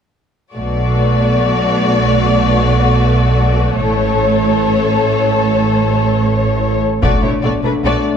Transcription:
0, 0, Header, 1, 8, 480
1, 0, Start_track
1, 0, Key_signature, 2, "minor"
1, 0, Tempo, 810811
1, 327, Time_signature, 4, 2, 24, 8
1, 4832, End_track
2, 0, Start_track
2, 0, Title_t, "Violin section"
2, 0, Program_c, 0, 48
2, 330, Note_on_c, 0, 74, 39
2, 2218, Note_off_c, 0, 74, 0
2, 2245, Note_on_c, 0, 73, 38
2, 4022, Note_off_c, 0, 73, 0
2, 4165, Note_on_c, 0, 74, 37
2, 4276, Note_off_c, 0, 74, 0
2, 4287, Note_on_c, 0, 73, 31
2, 4334, Note_off_c, 0, 73, 0
2, 4403, Note_on_c, 0, 74, 36
2, 4451, Note_off_c, 0, 74, 0
2, 4527, Note_on_c, 0, 71, 36
2, 4574, Note_off_c, 0, 71, 0
2, 4650, Note_on_c, 0, 74, 48
2, 4760, Note_off_c, 0, 74, 0
2, 4832, End_track
3, 0, Start_track
3, 0, Title_t, "Violin section"
3, 0, Program_c, 1, 48
3, 326, Note_on_c, 1, 66, 35
3, 2216, Note_off_c, 1, 66, 0
3, 2241, Note_on_c, 1, 69, 44
3, 4044, Note_off_c, 1, 69, 0
3, 4160, Note_on_c, 1, 66, 40
3, 4274, Note_off_c, 1, 66, 0
3, 4275, Note_on_c, 1, 64, 29
3, 4322, Note_off_c, 1, 64, 0
3, 4399, Note_on_c, 1, 66, 37
3, 4447, Note_off_c, 1, 66, 0
3, 4526, Note_on_c, 1, 62, 32
3, 4573, Note_off_c, 1, 62, 0
3, 4643, Note_on_c, 1, 66, 39
3, 4756, Note_off_c, 1, 66, 0
3, 4832, End_track
4, 0, Start_track
4, 0, Title_t, "French horn section"
4, 0, Program_c, 2, 60
4, 4166, Note_on_c, 2, 62, 40
4, 4169, Note_on_c, 2, 57, 45
4, 4832, Note_off_c, 2, 57, 0
4, 4832, Note_off_c, 2, 62, 0
4, 4832, End_track
5, 0, Start_track
5, 0, Title_t, "Viola section"
5, 0, Program_c, 3, 48
5, 329, Note_on_c, 3, 57, 34
5, 4021, Note_off_c, 3, 57, 0
5, 4160, Note_on_c, 3, 57, 39
5, 4274, Note_off_c, 3, 57, 0
5, 4285, Note_on_c, 3, 57, 28
5, 4332, Note_off_c, 3, 57, 0
5, 4403, Note_on_c, 3, 57, 32
5, 4450, Note_off_c, 3, 57, 0
5, 4526, Note_on_c, 3, 57, 31
5, 4573, Note_off_c, 3, 57, 0
5, 4643, Note_on_c, 3, 57, 47
5, 4757, Note_off_c, 3, 57, 0
5, 4832, End_track
6, 0, Start_track
6, 0, Title_t, "Cello section"
6, 0, Program_c, 4, 48
6, 327, Note_on_c, 4, 47, 38
6, 2217, Note_off_c, 4, 47, 0
6, 2240, Note_on_c, 4, 45, 47
6, 4020, Note_off_c, 4, 45, 0
6, 4160, Note_on_c, 4, 47, 39
6, 4208, Note_off_c, 4, 47, 0
6, 4279, Note_on_c, 4, 47, 28
6, 4326, Note_off_c, 4, 47, 0
6, 4401, Note_on_c, 4, 47, 37
6, 4448, Note_off_c, 4, 47, 0
6, 4522, Note_on_c, 4, 47, 36
6, 4569, Note_off_c, 4, 47, 0
6, 4639, Note_on_c, 4, 47, 46
6, 4687, Note_off_c, 4, 47, 0
6, 4832, End_track
7, 0, Start_track
7, 0, Title_t, "Double bass section"
7, 0, Program_c, 5, 48
7, 332, Note_on_c, 5, 35, 36
7, 2219, Note_off_c, 5, 35, 0
7, 2245, Note_on_c, 5, 33, 44
7, 4022, Note_off_c, 5, 33, 0
7, 4160, Note_on_c, 5, 35, 49
7, 4208, Note_off_c, 5, 35, 0
7, 4403, Note_on_c, 5, 35, 34
7, 4451, Note_off_c, 5, 35, 0
7, 4643, Note_on_c, 5, 35, 45
7, 4691, Note_off_c, 5, 35, 0
7, 4832, End_track
8, 0, Start_track
8, 0, Title_t, "Taiko and cinematic ensemble drums"
8, 4163, Note_on_c, 9, 41, 46
8, 4222, Note_off_c, 9, 41, 0
8, 4832, End_track
0, 0, End_of_file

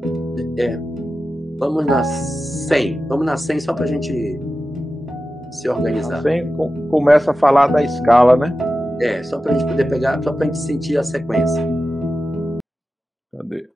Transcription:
0, 0, Header, 1, 2, 480
1, 0, Start_track
1, 0, Key_signature, 4, "major"
1, 0, Tempo, 621118
1, 44, Time_signature, 3, 2, 24, 8
1, 2923, Tempo, 655738
1, 5323, Tempo, 610998
1, 8203, Tempo, 636943
1, 9163, Tempo, 681818
1, 9587, End_track
2, 0, Start_track
2, 0, Title_t, "Felt piano"
2, 0, Program_c, 0, 0
2, 0, Control_c, 0, 64, 127
2, 0, Note_on_c, 0, 40, 37
2, 0, Note_on_c, 0, 47, 25
2, 0, Note_on_c, 0, 52, 28
2, 0, Note_on_c, 0, 56, 32
2, 0, Note_on_c, 0, 68, 36
2, 0, Note_on_c, 0, 76, 53
2, 22, Note_on_c, 0, 71, 52
2, 33, Note_off_c, 0, 40, 0
2, 33, Note_on_c, 0, 40, 43
2, 38, Note_off_c, 0, 68, 0
2, 38, Note_on_c, 0, 68, 39
2, 80, Note_off_c, 0, 76, 0
2, 247, Note_off_c, 0, 56, 0
2, 272, Note_off_c, 0, 47, 0
2, 272, Note_on_c, 0, 47, 34
2, 513, Note_off_c, 0, 52, 0
2, 513, Note_on_c, 0, 52, 40
2, 714, Note_off_c, 0, 71, 0
2, 722, Note_off_c, 0, 68, 0
2, 751, Note_on_c, 0, 56, 38
2, 1190, Note_off_c, 0, 47, 0
2, 1428, Note_off_c, 0, 40, 0
2, 1431, Note_off_c, 0, 52, 0
2, 1440, Note_off_c, 0, 56, 0
2, 1450, Note_on_c, 0, 40, 53
2, 1453, Note_on_c, 0, 80, 74
2, 1472, Note_on_c, 0, 73, 54
2, 1474, Control_c, 0, 64, 0
2, 1599, Control_c, 0, 64, 127
2, 1708, Note_on_c, 0, 49, 39
2, 1954, Note_on_c, 0, 51, 40
2, 2193, Note_on_c, 0, 52, 39
2, 2651, Note_off_c, 0, 49, 0
2, 2885, Note_off_c, 0, 40, 0
2, 2895, Note_off_c, 0, 51, 0
2, 2896, Note_off_c, 0, 73, 0
2, 2910, Note_on_c, 0, 75, 52
2, 2926, Note_on_c, 0, 40, 47
2, 2927, Note_on_c, 0, 68, 38
2, 2959, Note_off_c, 0, 80, 0
2, 3127, Note_off_c, 0, 52, 0
2, 3151, Note_on_c, 0, 49, 32
2, 3382, Note_on_c, 0, 51, 34
2, 3600, Note_off_c, 0, 75, 0
2, 3608, Note_off_c, 0, 68, 0
2, 3628, Note_on_c, 0, 52, 32
2, 3874, Note_on_c, 0, 78, 41
2, 4095, Note_off_c, 0, 49, 0
2, 4335, Note_off_c, 0, 51, 0
2, 4337, Note_off_c, 0, 78, 0
2, 4342, Note_off_c, 0, 40, 0
2, 4345, Note_off_c, 0, 52, 0
2, 4362, Note_on_c, 0, 76, 52
2, 4374, Note_on_c, 0, 68, 36
2, 4378, Control_c, 0, 64, 0
2, 4384, Note_on_c, 0, 40, 42
2, 4484, Control_c, 0, 64, 127
2, 4623, Note_on_c, 0, 47, 29
2, 4855, Note_on_c, 0, 52, 36
2, 5098, Note_on_c, 0, 56, 35
2, 5543, Note_off_c, 0, 47, 0
2, 5777, Note_off_c, 0, 76, 0
2, 5784, Note_off_c, 0, 52, 0
2, 5784, Note_off_c, 0, 68, 0
2, 5789, Note_off_c, 0, 40, 0
2, 5807, Note_on_c, 0, 78, 70
2, 5814, Note_on_c, 0, 71, 50
2, 5818, Note_on_c, 0, 40, 51
2, 6031, Note_off_c, 0, 56, 0
2, 6063, Note_on_c, 0, 47, 35
2, 6296, Note_on_c, 0, 52, 41
2, 6497, Note_off_c, 0, 71, 0
2, 6531, Note_on_c, 0, 76, 80
2, 6537, Note_on_c, 0, 56, 39
2, 6547, Note_off_c, 0, 78, 0
2, 6967, Note_off_c, 0, 76, 0
2, 6973, Note_off_c, 0, 47, 0
2, 7206, Note_off_c, 0, 40, 0
2, 7208, Note_off_c, 0, 52, 0
2, 7218, Note_off_c, 0, 56, 0
2, 7222, Note_on_c, 0, 76, 81
2, 7238, Note_on_c, 0, 40, 58
2, 7244, Note_on_c, 0, 68, 57
2, 7247, Control_c, 0, 64, 0
2, 7358, Control_c, 0, 64, 127
2, 7475, Note_on_c, 0, 49, 43
2, 7715, Note_on_c, 0, 51, 49
2, 7961, Note_on_c, 0, 52, 46
2, 8412, Note_off_c, 0, 49, 0
2, 8638, Note_off_c, 0, 76, 0
2, 8646, Note_off_c, 0, 40, 0
2, 8647, Note_off_c, 0, 51, 0
2, 8649, Note_off_c, 0, 68, 0
2, 8655, Note_off_c, 0, 52, 0
2, 8661, Note_on_c, 0, 76, 82
2, 8677, Note_on_c, 0, 68, 59
2, 8684, Note_on_c, 0, 40, 63
2, 8686, Control_c, 0, 64, 0
2, 8810, Control_c, 0, 64, 127
2, 8922, Note_on_c, 0, 47, 42
2, 9172, Note_on_c, 0, 52, 48
2, 9400, Note_on_c, 0, 56, 48
2, 9587, Note_off_c, 0, 40, 0
2, 9587, Note_off_c, 0, 47, 0
2, 9587, Note_off_c, 0, 52, 0
2, 9587, Note_off_c, 0, 56, 0
2, 9587, Note_off_c, 0, 68, 0
2, 9587, Note_off_c, 0, 76, 0
2, 9587, End_track
0, 0, End_of_file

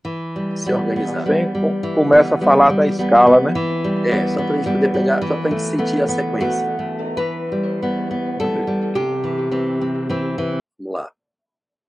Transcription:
0, 0, Header, 1, 2, 480
1, 0, Start_track
1, 0, Key_signature, 1, "minor"
1, 0, Tempo, 597610
1, 36, Time_signature, 3, 2, 24, 8
1, 1476, Tempo, 567644
1, 4836, Tempo, 617284
1, 5316, Tempo, 762389
1, 5796, Tempo, 634921
1, 6276, Tempo, 564440
1, 8635, End_track
2, 0, Start_track
2, 0, Title_t, "Nylon-string guitar"
2, 0, Program_c, 0, 24
2, 38, Note_on_c, 0, 52, 46
2, 288, Note_on_c, 0, 55, 33
2, 522, Note_off_c, 0, 55, 0
2, 532, Note_on_c, 0, 55, 30
2, 536, Note_on_c, 0, 59, 35
2, 762, Note_off_c, 0, 59, 0
2, 771, Note_on_c, 0, 59, 36
2, 1000, Note_off_c, 0, 55, 0
2, 1004, Note_off_c, 0, 59, 0
2, 1010, Note_on_c, 0, 55, 35
2, 1014, Note_on_c, 0, 59, 35
2, 1233, Note_off_c, 0, 55, 0
2, 1242, Note_on_c, 0, 55, 37
2, 1445, Note_off_c, 0, 52, 0
2, 1471, Note_on_c, 0, 52, 48
2, 1689, Note_off_c, 0, 59, 0
2, 1721, Note_on_c, 0, 59, 35
2, 1951, Note_off_c, 0, 55, 0
2, 1956, Note_off_c, 0, 59, 0
2, 1961, Note_on_c, 0, 55, 36
2, 1966, Note_on_c, 0, 59, 35
2, 2191, Note_off_c, 0, 55, 0
2, 2201, Note_on_c, 0, 55, 41
2, 2440, Note_off_c, 0, 55, 0
2, 2442, Note_off_c, 0, 59, 0
2, 2449, Note_on_c, 0, 55, 37
2, 2454, Note_on_c, 0, 59, 43
2, 2675, Note_off_c, 0, 59, 0
2, 2686, Note_on_c, 0, 59, 41
2, 2895, Note_off_c, 0, 52, 0
2, 2900, Note_off_c, 0, 55, 0
2, 2926, Note_on_c, 0, 52, 58
2, 2929, Note_off_c, 0, 59, 0
2, 3172, Note_on_c, 0, 55, 46
2, 3387, Note_off_c, 0, 55, 0
2, 3397, Note_on_c, 0, 55, 43
2, 3401, Note_on_c, 0, 59, 46
2, 3618, Note_off_c, 0, 59, 0
2, 3628, Note_on_c, 0, 59, 49
2, 3851, Note_off_c, 0, 55, 0
2, 3859, Note_off_c, 0, 59, 0
2, 3862, Note_on_c, 0, 55, 49
2, 3869, Note_on_c, 0, 59, 52
2, 4090, Note_off_c, 0, 55, 0
2, 4100, Note_on_c, 0, 55, 48
2, 4310, Note_off_c, 0, 52, 0
2, 4317, Note_off_c, 0, 59, 0
2, 4332, Note_on_c, 0, 52, 64
2, 4344, Note_off_c, 0, 55, 0
2, 4580, Note_on_c, 0, 57, 46
2, 4803, Note_off_c, 0, 57, 0
2, 4813, Note_on_c, 0, 57, 43
2, 4818, Note_on_c, 0, 59, 49
2, 5040, Note_off_c, 0, 59, 0
2, 5049, Note_on_c, 0, 59, 48
2, 5293, Note_off_c, 0, 57, 0
2, 5295, Note_off_c, 0, 59, 0
2, 5298, Note_on_c, 0, 66, 58
2, 5301, Note_on_c, 0, 57, 41
2, 5307, Note_on_c, 0, 59, 45
2, 5535, Note_off_c, 0, 57, 0
2, 5543, Note_on_c, 0, 57, 39
2, 5765, Note_off_c, 0, 52, 0
2, 5765, Note_off_c, 0, 59, 0
2, 5769, Note_off_c, 0, 66, 0
2, 5783, Note_on_c, 0, 71, 64
2, 5791, Note_off_c, 0, 57, 0
2, 5792, Note_on_c, 0, 52, 47
2, 6043, Note_on_c, 0, 55, 33
2, 6273, Note_off_c, 0, 55, 0
2, 6276, Note_on_c, 0, 59, 37
2, 6283, Note_on_c, 0, 55, 32
2, 6505, Note_off_c, 0, 59, 0
2, 6515, Note_on_c, 0, 59, 35
2, 6720, Note_off_c, 0, 71, 0
2, 6752, Note_off_c, 0, 55, 0
2, 6761, Note_on_c, 0, 55, 34
2, 6762, Note_on_c, 0, 69, 61
2, 6763, Note_off_c, 0, 59, 0
2, 6773, Note_on_c, 0, 59, 38
2, 6986, Note_off_c, 0, 55, 0
2, 6996, Note_on_c, 0, 55, 38
2, 7200, Note_off_c, 0, 52, 0
2, 7207, Note_off_c, 0, 59, 0
2, 7216, Note_off_c, 0, 69, 0
2, 7234, Note_off_c, 0, 55, 0
2, 7234, Note_on_c, 0, 67, 60
2, 7239, Note_on_c, 0, 48, 54
2, 7476, Note_on_c, 0, 52, 39
2, 7703, Note_off_c, 0, 52, 0
2, 7713, Note_on_c, 0, 52, 37
2, 7717, Note_on_c, 0, 60, 42
2, 7957, Note_off_c, 0, 60, 0
2, 7967, Note_on_c, 0, 60, 43
2, 8165, Note_off_c, 0, 67, 0
2, 8195, Note_off_c, 0, 52, 0
2, 8203, Note_off_c, 0, 60, 0
2, 8206, Note_on_c, 0, 52, 44
2, 8213, Note_on_c, 0, 60, 47
2, 8439, Note_off_c, 0, 52, 0
2, 8449, Note_on_c, 0, 52, 46
2, 8635, Note_off_c, 0, 48, 0
2, 8635, Note_off_c, 0, 52, 0
2, 8635, Note_off_c, 0, 60, 0
2, 8635, End_track
0, 0, End_of_file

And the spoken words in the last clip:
se organizar. A 100 começa a falar da escala, né? É, só para a gente poder pegar, só para a gente sentir a sequência. Cadê? Aqui. Vamos lá.